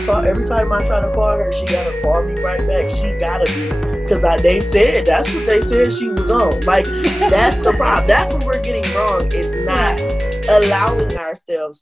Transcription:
Already playing: F#4
0.13 A#1 F4, kick
0.25 A#1, kick
0.35 A#1 G#4
0.57 A#1 A#4, kick
0.80 G#1 C#5, kick
1.02 G#1
1.14 G#1, kick
1.59 D#2
1.69 B4, snare, clap
1.81 G#1
1.92 A#4
2.04 G#1, kick
2.14 G#4
2.37 A#4
2.59 G#1 G#4, kick
2.81 G#2 C#5
2.93 G#1, kick
3.04 B4
3.26 A#4
3.48 G#2, snare, clap
3.71 G#2 G#4, kick
3.83 G#2, kick
3.93 G#1 B4
4.16 G#1 B4, kick
4.38 A#1 A#4, kick, closed hi-hat
4.50 closed hi-hat
4.60 A#1, closed hi-hat
4.72 A#1, kick, closed hi-hat
4.83 closed hi-hat
4.95 closed hi-hat
5.06 closed hi-hat
5.27 G#4, snare, clap, closed hi-hat
5.39 closed hi-hat
5.50 F#4, closed hi-hat
5.62 A#1, kick, closed hi-hat
5.72 F4, closed hi-hat
5.84 A#2, closed hi-hat
5.95 F#4
6.17 A#1 F4, kick, closed hi-hat
6.29 closed hi-hat
6.39 B1 A#4, closed hi-hat
6.51 A#1, kick, closed hi-hat
6.62 G#4, closed hi-hat
6.74 closed hi-hat
6.84 F#4, closed hi-hat
7.06 snare, clap, closed hi-hat
7.19 closed hi-hat
7.29 A#1 F4, kick, closed hi-hat
7.41 A#1, kick, closed hi-hat
7.51 A#1 G#4, closed hi-hat
7.63 closed hi-hat
7.74 A#1 A#4, kick
7.96 G#1 C#5, kick, closed hi-hat
8.08 closed hi-hat
8.19 G#1, closed hi-hat
8.31 G#1, kick, closed hi-hat
8.41 closed hi-hat
8.53 closed hi-hat
8.64 closed hi-hat
8.75 D#2
8.85 B4, snare, clap, closed hi-hat
8.98 G#1, closed hi-hat
9.08 A#4, closed hi-hat
9.20 G#1, kick, closed hi-hat
9.31 G#4, closed hi-hat
9.43 closed hi-hat
9.53 A#4
9.75 G#1 G#4, kick, closed hi-hat
9.88 closed hi-hat
9.98 G#2 C#5, closed hi-hat
10.10 G#1, kick, closed hi-hat
10.20 B4, closed hi-hat
10.32 closed hi-hat
10.43 A#4, open hi-hat
10.64 G#2, snare, clap, closed hi-hat
10.77 closed hi-hat
10.87 G#2 G#4, kick, closed hi-hat
10.99 G#2, kick, closed hi-hat
11.10 G#1 B4, closed hi-hat

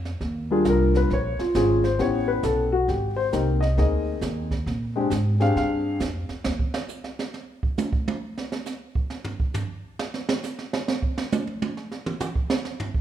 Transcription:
Already playing: F2
0.05 snare
0.21 D#2, brush sweep, snare
0.50 G3 A#3 D4 F4 G#4
0.65 C2, snare, hi-hat pedal
0.70 A#4
0.95 B4, snare
1.10 A#1 C#5, brush sweep, snare
1.39 F4, muted upright bass stroke, snare
1.54 G#1 G#3 C4 C#4 F4 G#4, snare, hi-hat pedal
1.84 C5, snare
1.99 A1 B3 C#4 E4 G4 C#5, brush sweep, snare
2.28 B4
2.43 B1 A4, snare, hi-hat pedal
2.72 F#4
2.88 G#1 G4, brush sweep, snare
3.16 C5
3.32 C2 A#3 C4 D#4 G4, snare, hi-hat pedal
3.61 D#5, snare
3.77 D2 A#3 C4 D#4 G#4 D#5, brush sweep, snare
4.21 D#2, snare, hi-hat pedal
4.51 kick, snare
4.66 A#2, brush sweep, snare
4.96 G#3 C4 D4 G4
5.10 G#2, snare, hi-hat pedal
5.40 C4 D4 G4 G#4 F5, snare
5.55 G2 F5, brush sweep, snare
6.00 F2, snare, hi-hat pedal
6.29 muted upright bass stroke, snare
6.44 D#2, snare
6.59 kick
6.74 snare
6.88 hi-hat pedal
7.04 snare
7.19 snare
7.34 snare
7.63 kick
7.78 hi-hat pedal, high tom
7.93 kick
8.08 high tom
8.38 snare
8.52 snare
8.66 snare, hi-hat pedal
8.95 kick
9.10 snare
9.24 floor tom
9.40 kick
9.54 floor tom, hi-hat pedal
9.99 snare
10.14 snare
10.29 snare
10.43 snare, hi-hat pedal
10.59 snare
10.73 snare
10.88 snare
11.02 kick
11.18 snare
11.32 hi-hat pedal, high tom
11.47 high tom
11.62 high tom
11.77 snare
11.92 snare
12.06 mid tom
12.20 hi-hat pedal, mid tom
12.35 kick
12.50 snare
12.65 snare
12.80 floor tom
12.95 kick

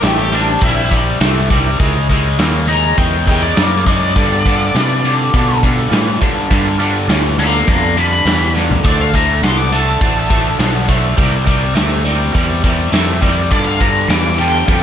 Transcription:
0.01 A1 C3 A3 D4 E4 G4 A#4, snare, ride
0.19 G4
0.32 C3 G3 D4 E4 G4 A#4, ride
0.61 A#1 C3 G3 D4 E4 G4 A#4, kick, ride
0.91 C3 G3 D4 E4 G4 A#4, kick, ride
1.20 C2 C3 A3 D4 E4 G4 A#4, snare, ride
1.50 C3 G3 D4 E4 G4 A#4, kick, ride
1.78 C#2 C#3 G#3 D#4 E4 G4 A#4, kick, ride
2.07 C#3 G#3 D#4 E4 G4 A#4, kick, ride
2.38 D#2 C#3 A#3 D#4 E4 G4 A#4, snare, ride
2.68 C#3 G#3 D#4 E4 G4 A#4 A#5, ride
2.96 E2 C#3 G#3 D#4 E4 G4 A#4 G5, kick, ride
3.26 C#3 G#3 D#4 E4 G4 A#4 G5, kick, ride
3.42 D5
3.54 F#2 C#3 A#3 D#4 E4 G4 A#4, snare, ride
3.85 C#3 G#3 D#4 E4 G4 A#4 D5, kick, ride
4.16 G2 D3 D4 F4 A4 B4, kick, ride
4.45 G2 D3 D4 F4 A4 B4, kick, ride
4.74 G2 C3 E3 D4 F4 A4 B4, snare, ride
5.01 G2 D3 D4 F4 A4 B4, ride
5.31 G2 B2 D3 D4 F4 A4 B4, kick, ride
5.60 G2 D3 D4 F4 A4 B4, kick, ride
5.89 G2 A2 E3 D4 F4 A4 B4, ride
5.93 snare
6.20 G2 D3 D4 F4 A4 B4, kick, ride
6.48 G2 D3 D4 F4 A4 B4, kick, ride
6.78 G2 D3 D4 F4 A4 B4, ride
7.08 D2 G2 E3 D4 F4 A4 B4, snare, ride
7.36 G2 D3 D4 F4 A4 B4 A#5 D6, ride
7.67 F2 G2 D3 D4 F4 A4 B4 A#5 D6, kick, ride
7.95 G2 D3 D4 F4 A4 B4 B5, ride
8.25 E2 G2 E3 D4 F4 A4 B4, snare, ride
8.54 G2 D3 D4 F4 A4 B4, snare
8.71 floor tom
8.84 D2 D3 A3 E4 F#4 A4 C5 D5, kick, ride
9.01 F5
9.14 D3 A3 E4 F#4 A4 C5 A#5, kick, ride
9.42 C2 D3 B3 E4 F#4 C6, snare, ride
9.47 A4 D5
9.57 D6
9.72 D3 A3 E4 F#4 A4 D5 A5, ride
10.01 A1 D3 A3 E4 F#4 A4 C5, kick, ride
10.30 D3 A3 E4 F#4 A4 C5, kick, ride
10.58 B1 D3 B3 E4 F#4 A4 C5, snare, ride
10.88 D3 A3 E4 F#4 A4 C5, kick, ride
11.17 C2 C3 G3 E4 G4 A#4 D5, kick, ride
11.44 C3 G3 E4 G4 A#4 D5, kick, ride
11.73 D2 C3 A3 E4 G4 A#4 D5, snare, ride
12.04 C3 G3 E4 G4 A#4 D5, ride
12.32 E2 C3 G3 E4 G4 A#4 D5, kick, ride
12.62 C3 G3 E4 G4 A#4 D5, kick, ride
12.92 F2 C3 A3 E4 G4 A#4 D5, snare, ride
13.21 C3 G3 E4 G4 A#4 D5, kick, ride
13.51 G2 D3 F4 A4 B4 D5, kick, ride
13.65 F5
13.78 G2 D3 F4 A4 B4 D5 A#5, kick, ride
14.08 E2 G2 E3 F4 A4 B4 D5 D6, snare, ride
14.24 D6
14.38 G2 D3 F4 A4 B4 D5 G5, ride
14.66 F2 G2 D3 F4 A4 B4 D5, kick, ride

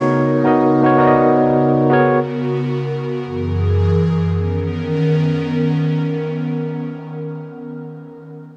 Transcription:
Already playing: C#3 B3 D#4 F#4 A#4 C#5
0.44 B3 D#4 F#4 A#4 D#5
0.82 B3 D#4 F#4 A#4 C#5
0.97 B3 D#4 F#4 A#4 D5
1.07 D#5
1.90 B3 F#4 G#4 A#4 C#5
3.25 F#2 E3 G#4
4.32 D#3 B3 C#4 A#4

